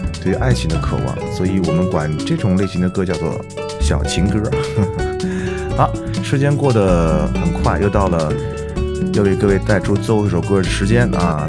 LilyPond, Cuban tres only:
\new Staff \with { instrumentName = "Cuban tres" } { \time 4/4 \key d \major \tempo 4 = 127 e''8 b'4 e'4 gis'4 cis''8 | e'4 cis''8 e''4 a'4 d''8 | r8 fis'4 a'4 fis'4 g'8 | cis'4 e'4 g'8 e'4 d'8~ |
d'8 fis'4 a'4 fis'4 g'8 | cis'4 e'4 g'8 e'4 d'8 | }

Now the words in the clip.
对于爱情的渴望，所以我们管这种类型的歌叫做小情歌。好，时间过得很快，又到了。要为各位带出最后一首歌的时间啊！